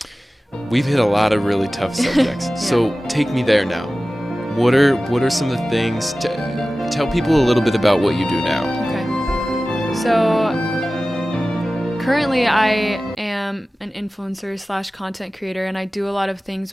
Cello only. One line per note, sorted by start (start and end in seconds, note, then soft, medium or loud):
0.52 1.37 F3 soft
1.36 1.79 D3 soft
1.78 2.62 F3 soft
2.63 3.06 F3 soft
3.05 3.48 A3 soft
3.47 3.89 G3 soft
3.88 4.31 F3 soft
4.30 4.52 A3 soft
4.50 5.14 G3 soft
5.12 5.54 F3 soft
5.55 6.39 F3 soft
6.38 7.21 A#3 soft
7.19 8.04 A3 medium
8.03 8.43 G3 soft
8.44 10.11 G3 medium
10.09 10.31 F3 medium
10.30 10.50 E3 medium
10.51 10.93 D#3 soft
10.92 11.75 F3 soft
11.76 12.20 F3 soft
12.18 13.15 G3 soft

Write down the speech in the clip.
We've hit a lot of really tough subjects. Yeah. So take me there now. What are what are some of the things to tell people a little bit about what you do now? Okay. So currently I am an influencer slash content creator and I do a lot of things